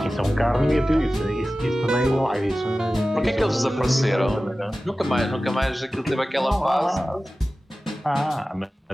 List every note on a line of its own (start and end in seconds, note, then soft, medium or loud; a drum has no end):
0.00 0.23 C#2 medium
0.00 0.48 B3 medium
0.00 0.48 C#4 medium
0.00 0.48 D#4 medium
0.00 0.10 E4 loud
0.00 0.48 E4 medium
0.00 0.48 G#4 medium
0.09 0.28 G#3 medium
0.09 snare soft
0.23 0.68 G#1 medium
0.23 0.53 B3 medium
0.23 kick soft
0.23 snare medium
0.23 hi-hat pedal medium
0.54 0.68 A#3 medium
0.54 0.68 C#4 medium
0.54 0.73 D#4 medium
0.54 0.68 E4 medium
0.54 0.68 F#4 medium
0.54 0.68 G#4 medium
0.68 1.12 F#1 medium
0.68 1.01 E4 medium
0.68 brush sweep soft
0.68 kick soft
0.68 snare soft
0.99 1.17 F#4 medium
1.13 1.57 A#1 medium
1.13 1.46 G#4 medium
1.13 kick soft
1.13 snare medium
1.13 hi-hat pedal medium
1.43 1.63 A4 medium
1.43 snare soft
1.59 2.02 B1 medium
1.59 2.27 B3 medium
1.59 2.27 C#4 medium
1.59 2.28 D#4 medium
1.59 2.28 F#4 medium
1.59 2.28 A#4 medium
1.59 1.88 A#4 medium
1.59 brush sweep medium
1.59 kick soft
1.59 snare soft
1.88 2.08 B4 loud
1.88 snare medium
2.04 2.47 D#2 loud
2.04 2.34 G#4 medium
2.04 kick soft
2.04 snare medium
2.04 hi-hat pedal medium
2.33 2.52 G4 medium
2.33 snare soft
2.48 2.92 F#2 medium
2.48 2.78 F#4 medium
2.48 brush sweep medium
2.48 kick soft
2.48 snare medium
2.79 2.98 F4 medium
2.93 3.37 G#2 medium
2.93 3.23 D#4 medium
2.93 kick soft
2.93 snare medium
2.93 hi-hat pedal medium
3.23 3.43 C#4 medium
3.23 kick soft
3.23 snare soft
3.38 3.82 A2 medium
3.38 3.71 C4 loud
3.38 brush sweep medium
3.38 kick soft
3.38 snare medium
3.69 3.88 B3 medium
3.83 4.27 C3 medium
3.83 4.15 A3 medium
3.83 4.28 B3 medium
3.83 4.28 C4 medium
3.83 4.29 D#4 medium
3.83 4.29 G4 medium
3.83 4.29 A4 medium
3.83 kick soft
3.83 snare medium
3.83 hi-hat pedal medium
4.13 4.58 F#3 medium
4.28 4.71 A2 medium
4.28 brush sweep soft
4.28 kick soft
4.28 snare soft
4.72 5.16 F#2 medium
4.72 kick soft
4.72 snare medium
4.72 hi-hat pedal soft
5.02 5.47 G3 medium
5.02 5.47 A#3 medium
5.02 5.47 D4 medium
5.02 5.47 F4 medium
5.02 5.47 A4 medium
5.02 snare soft
5.17 5.46 G2 medium
5.17 snare loud
5.47 snare soft
5.61 kick medium
5.61 hi-hat pedal medium
5.91 snare soft
6.06 high tom loud
6.36 snare soft
6.51 kick medium
6.51 hi-hat pedal medium
6.81 snare soft
6.96 floor tom medium
7.25 snare soft
7.40 kick medium
7.40 hi-hat pedal medium
7.70 snare soft
7.86 snare loud
8.15 snare loud
8.30 hi-hat pedal medium